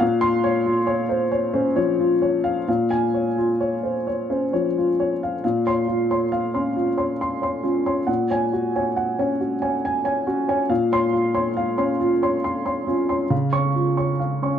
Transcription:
upright piano
0.00 A#2 F5
0.21 C6
0.44 C#5
0.66 F4
0.87 C#5
1.09 C5
1.32 C#5
1.53 C#4 C5
1.76 F3 C#5
1.99 F4
2.22 C#5
2.44 F5
2.68 A#2 F5
2.91 G#5
3.14 C#5
3.38 F4
3.60 C#5
3.83 C5
4.07 C#5
4.30 C#4 C5
4.53 F3 C#5
4.78 F4
5.00 C#5
5.23 F5
5.44 A#2 F5
5.67 C#5 C6
5.88 F4
6.11 C#5 C6
6.32 F5
6.54 C#4 C#5 C6
6.76 F4
6.97 C#5 C6
7.21 C6
7.42 C#5 C6
7.63 C#4 F4
7.86 C#5 C6
8.07 A#2 F#5
8.30 C#5 G#5
8.53 F#4
8.76 C#5 G#5
8.96 F#5
9.19 C#4 C#5 G#5
9.40 F#4
9.62 C#5 G#5
9.85 G#5
10.04 C#5 G#5
10.27 C#4 F#4
10.48 C#5 G#5
10.70 A#2 F5
10.92 C#5 C6
11.13 F4
11.35 C#5 C6
11.57 F5
11.78 C#4 C#5 C6
12.00 F4
12.22 C#5 C6
12.44 C6
12.66 C#5 C6
12.87 C#4 F4
13.09 C#5 C6
13.30 C#3 F5
13.53 C#5 C#6
13.75 F4
13.97 C#5 C#6
14.19 F5
14.42 C#4 C#5 C#6

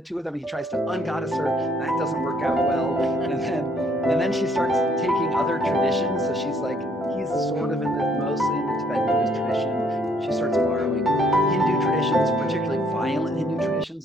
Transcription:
upright piano
0.43 D5
0.73 A2 G4 C5 E5
1.01 E3
1.31 C4 A5
1.46 C5 E5 G5
1.60 E4
1.88 E3 B5
2.15 C4 A5
2.43 E2 C5 E5 G5
2.57 C5 F5
2.72 E3
2.96 C4 G4 C5 E5
3.25 E4
3.52 E3
3.77 C4 D5
4.03 C3 G4 B4 E5
4.32 G3
4.56 B3 A5
4.70 B4 E5 G5
4.86 E4
5.08 B5
5.12 G3
5.34 B5
5.39 B3
5.61 D5 E5 A5
5.66 G2
5.75 B4 E5 G5
5.93 G3
6.15 B4 E5 G5
6.20 B3
6.48 E4
6.77 G3
7.01 E5
7.05 B3
7.30 D3 A4 C5 F5
7.60 A3
7.85 A5
7.90 F4
8.00 C5 G5
8.16 A3
8.40 F4 B5
8.68 A3 A5
8.95 A2 C5 G5
9.08 A4 C5 F5
9.23 A3
9.48 F4 A4 C5 E5
9.77 A3
10.04 F4
10.28 A3 D5
10.52 E2 G4 B4 E5
10.81 B2
11.06 D3 A5
11.19 G5
11.33 G3 B5
11.60 B2 A5
11.85 D3 G5
12.12 A2 C5 E5 A5
12.44 E3
12.72 G3
13.02 C4
13.30 E3
13.58 G3 D5

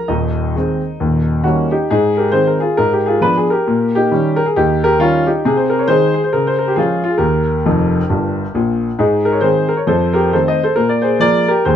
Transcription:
grand piano
0.08 D#1 D#2 D#4 D#5
0.56 D#3 G#3 C4
1.00 D#1 D#2
1.44 D#3 G3 A#3 C#4 F#4
1.71 D#4 G4
1.91 G#2 D#4 G#4
2.17 G4 A#4
2.32 D#3 G#3 C4 C5
2.47 A#4
2.60 F4 G#4
2.77 G#2 A#4
2.93 G4
3.06 F4 G#4
3.21 F3 B3 D4 B4
3.37 G#4
3.50 G4 A#4
3.67 A#2
3.95 D#4 G4
4.11 D#3 G3 C#4
4.36 A#4
4.46 G#4
4.56 D#2 D#4 G4
4.84 G4 A#4
4.99 D#3 G3 C#4 F4
5.26 D#4 G4
5.45 C3 G#4
5.57 C5
5.70 A#4
5.79 C#5
5.88 D#3 G#3 D#4 G#4 C5
6.14 G#4
6.24 C5
6.33 C#3 A#4
6.47 C5
6.59 A#4
6.68 G4
6.76 F3 G#3 C#4 F4 G#4
7.04 F4
7.10 G#4
7.18 D#2 G4 A#4
7.66 F1 F2
8.10 G1 G2
8.55 A#1 A#2
8.99 G#2 D#4 G#4
9.25 A#4
9.32 C#5
9.41 D#3 G#3 C4 G#4 C5
9.69 A#4
9.77 C#5
9.87 F2 A4 C5
10.13 G4 A#4
10.33 D#3 A3 C4 A4 C5
10.48 C5 D#5
10.63 A4 C5
10.76 A#2 A#4
10.89 D5
11.02 G#4 C5
11.20 F3 G#3 A#3 A#4 D5
11.48 G4 A#4
11.65 D#2 G#4 C5

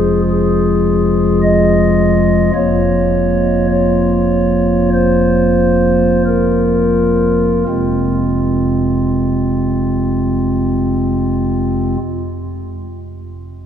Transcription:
pipe organ
Already playing: F1 F2 F3 G#3 F4 G#4
0.30 G#4
1.43 D#5
2.55 F1 F2 F3 A#3 F4 C#5
3.70 C#5
4.94 C5
6.26 A#4
7.68 F1 F2 C3 G#3 C4 F4

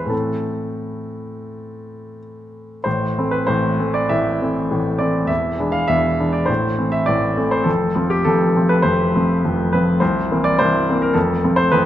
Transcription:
grand piano
Already playing: E2 E3 G#3 B3 B4 C5 E5 F5
0.06 A2 E3 A3 A4
0.10 C4
2.84 A1 A2 C5
3.17 E3 A3 C4
3.31 B4
3.47 A1 A2 C5
3.78 E3 A3 C4
3.94 D5
4.09 A1 A2 E5
4.41 E3 A3 C4
4.71 A1 A2
4.99 E3 A3 C4 D5
5.25 E1 E5
5.29 E2
5.58 E3 G#3 D4
5.72 F5
5.88 E1 E2 E5
6.19 E3 G#3 D4
6.33 D5
6.46 A1 A2 C5
6.77 E3 A3 C4
6.92 E5
7.06 A1 A2 D5
7.37 E3 A3 C4
7.51 C5
7.64 F1 F2 A4
7.95 F3 A3 C4
8.10 G4
8.25 F1 F2 A4
8.56 F3 A3 C4
8.69 B4
8.82 F1 F2 C5
9.15 F3 A3 C4
9.45 F1 F2
9.73 F3 A3 C4 B4
10.00 C1 C2 C5
10.31 E3 A#3 C4
10.44 D5
10.59 C1 C2 C5
10.89 E3 A#3 C4
11.02 A#4
11.13 F1 F2 A4
11.44 F3 A3 C4
11.56 C5
11.71 F1 F2 B4

